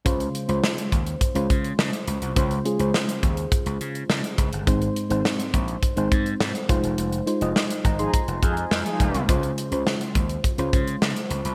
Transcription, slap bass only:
X:1
M:4/4
L:1/16
Q:1/4=104
K:Dblyd
V:1 name="Slap bass" clef=bass
D,,2 z D,, z2 E,,2 z D,, D,2 D, z D,, C,, | D,,2 z D,, z2 E,,2 z D,, D,2 D, z D,, G,,, | A,,,2 z A,,, z2 B,,,2 z A,,, A,,2 A,, z F,,, _F,,, | F,,,2 z F,,, z2 A,,,2 z F,,, F,,2 F,, z F,,, C,, |
D,,2 z D,, z2 E,,2 z D,, D,2 D, z D,, C,, |]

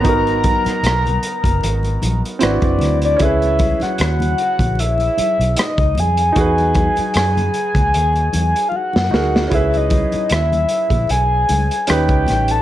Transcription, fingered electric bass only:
X:1
M:4/4
L:1/16
Q:"Swing 16ths" 1/4=76
K:C#dor
V:1 name="Fingered electric bass" clef=bass
G,,,3 z B,,,2 z F,,, G,,,2 A,,, z G,,, F,,, =D,,2 | C,,3 z D,,2 z A,,,3 z B,,, z C,, ^E,,2 | E,,3 z F,,2 z C,, D,,2 E,, z2 F,, =D,,2 | C,,3 z D,,2 z A,,, B,,,2 C,, z D,, C,, =A,,,2 |]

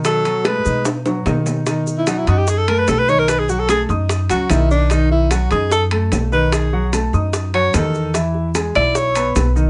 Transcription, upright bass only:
X:1
M:4/4
L:1/8
Q:1/4=148
K:Bmix
V:1 name="Upright bass" clef=bass
B,,3 B,,3 B,,2- | B,,3 F,,3 B,,,2- | B,,,3 F,,2 C,, B,,,2- | B,,,3 F,,3 B,,,2- |
B,,,3 F,,3 E,,2- | E,,3 B,,,3 B,,,2 |]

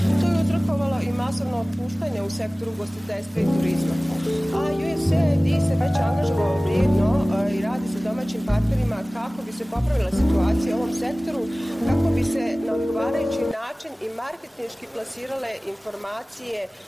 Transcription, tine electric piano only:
X:1
M:4/4
L:1/16
Q:"Swing 16ths" 1/4=71
K:G
V:1 name="Tine electric piano"
z16 | z4 A G2 E2 z e f [d_a] ^A [_A^a] F- | F z12 z3 | z12 ^A ^c d A |]
V:2 name="Tine electric piano"
[G,,F,A,B,D]16 | [E,G,B,^C]8 [F,,D,E,^A,C]8 | [F,A,B,D]16 | [G,B,^C_E=E]8 [^A,CDE]8 |]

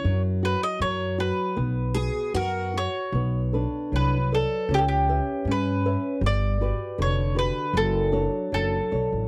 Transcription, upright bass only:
X:1
M:2/4
L:1/16
Q:1/4=78
K:F#mix
V:1 name="Upright bass" clef=bass
F,,4 F,,4 | B,,,4 F,,4 | [K:Bm] B,,,4 =C,,4 | C,,4 G,,4 |
G,,,4 ^E,,,4 | F,,,4 F,,,2 B,,, A,,, |]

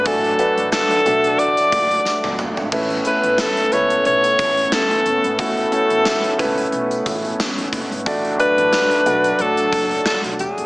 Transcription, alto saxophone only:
X:1
M:4/4
L:1/8
Q:"Swing 16ths" 1/4=90
K:A
V:1 name="Alto saxophone"
A2 A2 d3 z | z B A c c2 A2 | A4 z4 | z B3 A2 A G |]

